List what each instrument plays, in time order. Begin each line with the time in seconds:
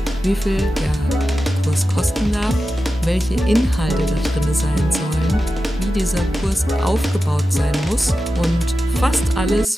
Already playing: sub bass E1, synth stab E3 D4 G4 A4 F#5
0.07 snare, closed hi-hat, ride
0.24 closed hi-hat, ride
0.42 closed hi-hat, ride
0.56 synth stab E3 D4 G4, kick, snare, closed hi-hat, ride
0.60 synth stab A4 A5
0.76 snare, closed hi-hat, ride
0.86 kick, snare
0.94 sub bass E2, closed hi-hat, ride
1.08 sub bass C#2, synth stab C#4 G#4 B4 D#5, closed hi-hat, ride
1.13 synth stab E5 F#5
1.21 snare, closed hi-hat
1.29 snare, closed hi-hat, ride
1.38 snare, ride
1.46 sub bass F#2, snare, closed hi-hat, ride
1.64 closed hi-hat, ride
1.73 snare, closed hi-hat
1.81 closed hi-hat, ride
1.90 ride
1.96 synth stab C#4 G#4 B4 D#5, kick, snare, closed hi-hat
2.00 synth stab E5 G#5
2.08 sub bass G#1, ride
2.16 snare, closed hi-hat, ride
2.25 kick, snare
2.33 closed hi-hat, ride
2.43 snare, ride
2.48 sub bass B1, ambient pad A3 E4, synth stab B3 A4 C#5, kick, closed hi-hat, crash, ride
2.52 synth stab D5 E5
2.60 snare
2.68 closed hi-hat, ride, shaker
2.77 snare, ride
2.86 snare, closed hi-hat, ride
3.03 snare, closed hi-hat, ride, shaker
3.21 closed hi-hat, ride
3.35 synth stab B3 A4 C#5, kick, snare, closed hi-hat, ride, shaker
3.40 synth stab D5 A5
3.55 snare, closed hi-hat, ride
3.65 kick, snare
3.73 sub bass F#1, closed hi-hat, ride, shaker
3.87 sub bass F#1, synth stab F#3 C#4 G#4 A4, closed hi-hat, ride
3.92 synth stab B4 E5
4.00 snare
4.08 closed hi-hat, ride, shaker
4.17 snare
4.25 sub bass B1, snare, closed hi-hat, ride
4.42 closed hi-hat, ride, shaker
4.60 closed hi-hat, ride
4.75 synth stab F#3 C#4 G#4 A4, kick, snare, closed hi-hat, ride, shaker
4.79 synth stab B4 G#5
4.95 snare, closed hi-hat, ride
5.12 sub bass C#2, closed hi-hat, ride, shaker
5.22 snare
5.27 sub bass E1, synth stab E3 D4 G4, kick, closed hi-hat, ride
5.31 synth stab A4 F#5
5.39 snare
5.47 closed hi-hat, ride, shaker
5.56 snare, ride
5.65 snare, closed hi-hat, ride
5.82 snare, closed hi-hat, ride, shaker
6.00 closed hi-hat, ride
6.14 synth stab E3 D4 G4, kick, snare, closed hi-hat, ride, shaker
6.19 synth stab A4 A5
6.34 snare, closed hi-hat, ride
6.44 kick, snare
6.52 sub bass E2, closed hi-hat, ride, shaker
6.66 sub bass C#2, synth stab C#4 G#4 B4 D#5, ambient pad E4, closed hi-hat, ride
6.71 synth stab E5 F#5
6.79 snare
6.87 closed hi-hat, ride, shaker
6.96 snare
7.04 sub bass F#2, snare, closed hi-hat, ride
7.14 shaker
7.22 closed hi-hat, ride, shaker
7.39 closed hi-hat, ride
7.54 synth stab C#4 G#4 B4 D#5, kick, snare, closed hi-hat, ride, shaker
7.58 synth stab E5 G#5
7.74 snare, closed hi-hat, ride
7.78 snare, ride
7.83 kick, snare, ride
7.87 snare, ride
7.91 sub bass G#1, closed hi-hat, ride, shaker
8.01 snare
8.06 sub bass B1, ambient pad A3, synth stab B3 A4 C#5, kick, closed hi-hat, ride
8.10 synth stab D5 E5
8.18 snare
8.26 closed hi-hat, ride, shaker
8.36 snare, ride
8.44 snare, closed hi-hat, ride
8.61 snare, closed hi-hat, ride, shaker
8.79 closed hi-hat, ride
8.93 synth stab B3 A4 C#5, kick, snare, closed hi-hat, ride, shaker
8.98 synth stab D5 A5
9.14 snare, closed hi-hat, ride
9.23 kick, snare
9.31 sub bass F#1, closed hi-hat, ride, shaker
9.46 sub bass F#1, synth stab F#3 C#4 G#4 A4, closed hi-hat, ride
9.50 synth stab B4 E5
9.58 snare